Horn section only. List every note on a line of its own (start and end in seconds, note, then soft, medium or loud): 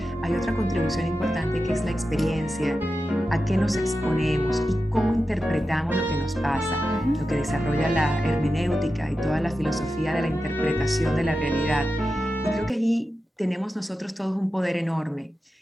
0.02 1.38 A#3 medium
0.02 1.38 C#4 medium
0.02 1.38 F4 medium
1.41 1.86 A3 medium
1.41 1.86 C4 medium
1.41 1.79 F#4 medium
1.78 2.69 G#3 medium
1.78 2.34 C#4 medium
1.78 2.16 F4 medium
2.16 2.33 G#4 medium
2.33 2.80 C#4 medium
2.33 2.80 F4 medium
2.33 2.69 A#4 loud
2.70 2.80 A#4 medium
2.80 3.26 C#4 medium
2.80 3.24 F4 medium
2.80 3.15 G#4 medium
3.16 3.26 F#4 medium
3.25 3.71 G#3 medium
3.25 3.71 C#4 medium
3.25 3.64 F4 medium
3.64 3.74 G#4 medium
3.72 4.02 A#3 medium
3.72 4.02 D#4 medium
3.72 4.00 F#4 medium
4.01 4.92 A#3 medium
4.01 4.92 D#4 medium
4.01 4.91 F#4 medium
5.90 6.52 D#4 medium
5.90 6.33 A#4 loud
6.56 7.45 C4 medium
6.56 7.45 D#4 medium
6.56 6.99 A4 loud
7.29 7.47 F4 medium
7.48 8.85 G#3 medium
7.48 8.85 C#4 medium
7.48 8.85 F4 loud
9.64 10.28 A#3 medium
9.64 10.26 F4 medium
10.29 11.19 A#3 medium
10.29 11.19 D#4 medium
10.29 11.19 F#4 medium
11.24 11.99 D#4 medium
11.24 11.98 A#4 loud
11.99 12.70 C4 medium
11.99 12.70 D#4 medium
11.99 12.70 A4 loud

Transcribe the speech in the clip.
hay otra contribución importante que es la experiencia a qué nos exponemos y cómo interpretamos lo que nos pasa, lo que desarrolla la hermenéutica y toda la filosofía de la interpretación de la realidad. Y creo que allí tenemos nosotros todos un poder enorme.